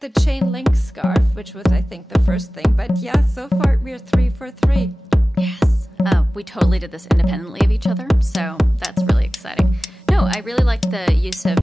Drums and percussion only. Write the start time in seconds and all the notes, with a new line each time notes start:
0.17 kick
0.41 low conga
0.66 kick
1.04 low conga
1.16 kick
1.65 kick, low conga
2.15 kick
2.28 low conga
2.65 kick
2.89 low conga
3.14 kick
3.52 low conga
3.64 kick
4.13 kick, low conga
4.63 kick
4.76 low conga
5.13 kick
5.37 low conga
5.62 kick
6.00 low conga
6.12 kick
6.61 kick, low conga
7.11 kick
7.24 low conga
7.61 kick
7.85 low conga
8.10 kick
8.35 closed hi-hat, low conga
8.60 kick
8.85 closed hi-hat
8.97 low conga
9.09 kick
9.34 closed hi-hat
9.59 kick, low conga
9.84 closed hi-hat
10.09 kick
10.21 low conga
10.33 closed hi-hat
10.58 kick
10.83 closed hi-hat, low conga
11.08 kick
11.33 closed hi-hat
11.45 low conga
11.57 kick